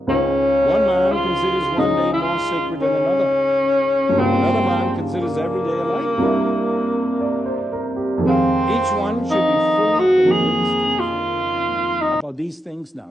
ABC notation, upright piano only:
X:1
M:4/4
L:1/16
Q:"Swing" 1/4=59
K:Db
V:1 name="Upright piano"
z16 | z12 =d c B =G | z16 |]
V:2 name="Upright piano"
[D,,D,EFc]6 [D,A,DE]8- [D,A,DE]2 | [=G,,D,=G,B,F]8 [C,G,B,=D=E]8 | [F,,E,A,Cf]8 [E,F,B,E]8 |]